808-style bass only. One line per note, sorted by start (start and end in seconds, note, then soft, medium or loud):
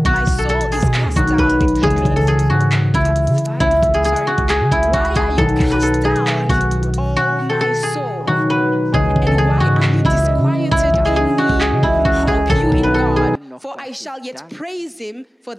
0.05 0.26 B1 loud
0.27 0.62 B1 loud
0.61 0.82 A1 loud
0.83 1.06 B2 loud
1.05 1.16 C#2 medium
1.16 1.37 B1 loud
1.38 1.60 B1 loud
1.61 1.82 B1 loud
1.83 2.04 C#2 loud
2.05 2.51 C#2 loud
2.49 2.92 G#2 loud
2.94 3.29 C#2 loud
3.27 3.38 C#3 loud
3.61 3.82 C#2 loud
3.83 4.15 C#2 loud
4.38 4.62 C#2 loud
4.61 4.71 C#3 medium
4.72 4.93 C#2 loud
4.94 5.15 C#2 loud
5.16 5.37 C#2 loud
5.38 5.60 B1 loud
5.61 6.14 B1 loud
6.49 7.16 B1 loud
8.94 9.15 C#2 loud
9.16 9.62 C#2 loud
9.61 10.03 G#2 loud
10.05 10.40 C#2 loud
10.38 10.49 C#3 loud
10.72 10.93 C#2 loud
10.94 11.26 C#2 loud
11.49 11.73 C#2 loud
11.72 11.82 C#3 loud
11.83 12.04 C#2 loud
12.05 12.26 C#2 loud
12.27 12.49 C#2 loud
12.49 12.71 B1 loud
12.72 13.25 B1 loud